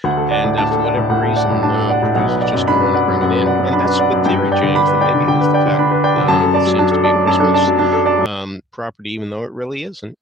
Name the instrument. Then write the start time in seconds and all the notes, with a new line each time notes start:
grand piano
0.04 D2 F#5
0.17 A4
0.31 D5 F#5
0.44 A2
0.58 D4 A5
0.71 A4
0.85 D5 F#5
0.97 A2
1.10 A2 F#5
1.23 A4
1.36 D5 F#5
1.50 A2
1.63 D4 A5
1.75 A4
1.89 D5 F#5
2.03 A2
2.15 B1 F#5
2.28 B4
2.41 D5 F#5
2.54 F#2
2.67 D4 B5
2.81 B4
2.94 D5 F#5
3.08 F#2
3.21 F#2 F#5
3.34 B4
3.46 D5 F#5
3.60 F#2
3.73 D4 B5
3.86 B4
4.00 D5 F#5
4.12 F#2
4.25 G2 G5
4.38 B4
4.52 D5 G5
4.63 D3
4.75 D4 B5
4.88 B4
5.01 D5 G5
5.15 D3
5.28 D3 G5
5.41 B4
5.54 D5 G5
5.66 D3
5.79 D4 B5
5.91 B4
6.04 D5 G5
6.17 D3
6.28 F#2 A5
6.41 A4
6.54 D5 A5
6.67 F#3
6.79 D4 A5
6.92 A4
7.04 D5 A5
7.15 F#3
7.27 F#2 A5
7.40 D4 A4
7.54 D5 A5
7.68 F#3
7.79 D4 A5
7.93 A4
8.06 D5 A5
8.18 F#3